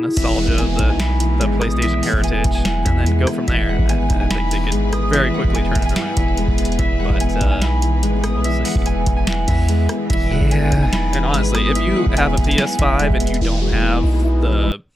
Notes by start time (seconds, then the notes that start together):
Already playing: E4 F#4 G#4
0.17 E1 E3 B3 G#4 B4 E5, kick, closed hi-hat, crash, downlifter
0.37 G#3 F#5
0.48 E1, kick
0.58 B3 G#5, closed hi-hat
0.79 B1 D#4, kick, closed hi-hat
0.89 G#5
0.99 E4 B5, snare, closed hi-hat
1.20 E3, closed hi-hat
1.41 G#1 G#3, closed hi-hat
1.61 B3 D#6, cross-stick, closed hi-hat
1.72 B1
1.82 E3 E5, closed hi-hat
2.03 G#3 F#5, open hi-hat
2.13 E1, kick
2.23 B3 G#5, closed hi-hat
2.44 E1, kick, closed hi-hat
2.54 G#5
2.65 E4 F#5, snare, closed hi-hat
2.85 E2 E3 E5, kick, closed hi-hat
3.06 G#3, closed hi-hat
3.27 B3, cross-stick, closed hi-hat
3.48 E1 E3 B3 E5, kick, closed hi-hat
3.69 G#3 F#5
3.79 G#1, kick
3.89 B3 G#5, closed hi-hat
4.10 E1 D#4, kick, closed hi-hat
4.20 G#5
4.30 E4 B5, snare, closed hi-hat
4.51 E3, closed hi-hat
4.72 G#1 G#3, closed hi-hat
4.93 B3 D#6, cross-stick, closed hi-hat
5.13 E3 E5, closed hi-hat
5.34 G#3 F#5
5.44 E1, kick
5.55 B3 G#5, closed hi-hat
5.75 E1, kick, closed hi-hat
5.82 G#5, closed hi-hat
5.89 closed hi-hat
5.96 E4 F#5, snare, closed hi-hat
6.17 E1 E3 E5, kick, closed hi-hat
6.37 G#3, closed hi-hat
6.48 E1, kick
6.58 B3, closed hi-hat
6.65 closed hi-hat
6.72 closed hi-hat
6.79 E1 E3 E5, kick, closed hi-hat
7.00 G#3 F#5
7.10 E1, kick
7.20 B3 G#5, closed hi-hat
7.41 B1 D#4, kick, closed hi-hat
7.51 G#5
7.61 E4 B5, snare, closed hi-hat
7.82 E3, closed hi-hat
8.03 G#1 G#3, closed hi-hat
8.23 B3 D#6, cross-stick, closed hi-hat
8.34 B1
8.44 E3 E5, closed hi-hat
8.65 G#3 F#5, open hi-hat
8.75 E1, kick
8.86 B3 G#5, closed hi-hat
9.06 E1, kick, closed hi-hat
9.16 G#5
9.27 E4 F#5, snare, closed hi-hat
9.48 E2 E3 E5, kick, closed hi-hat
9.69 G#3, closed hi-hat
9.89 B3, cross-stick, closed hi-hat
10.10 E1 E3 G#4 B4 E5, kick, closed hi-hat
10.31 G#3 F#5
10.41 G#1, kick
10.51 B3 G#5, closed hi-hat
10.72 E1 D#4, kick, closed hi-hat
10.82 G#5
10.92 E4 B5, snare, closed hi-hat
11.13 E3, closed hi-hat
11.34 G#1 G#3, closed hi-hat
11.55 B3 D#6, cross-stick, closed hi-hat
11.75 E3 E5, closed hi-hat
11.96 G#3 F#5
12.06 E1, kick
12.17 B3 G#5, closed hi-hat
12.37 E1, kick, closed hi-hat
12.44 G#5, closed hi-hat
12.51 closed hi-hat
12.58 E4 F#5, snare, closed hi-hat
12.79 E1 E3 E5, kick, closed hi-hat
12.99 G#3, closed hi-hat
13.10 E1, kick
13.20 B3, closed hi-hat
13.27 closed hi-hat
13.34 closed hi-hat
13.41 E1 E3 E4 G#4 D#5 G#5 B5, downlifter
13.61 G#3 F#4
13.72 E1
13.82 B3 G#4
14.03 B1 D#4
14.13 G#4
14.23 E4 B4
14.45 E3
14.65 G#1 G#3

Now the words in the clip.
nostalgia of the the playstation heritage and then go from there and i, I think they could very quickly turn it around but uh we will see Yeah. and honestly, if you have a PS5 and you don't have the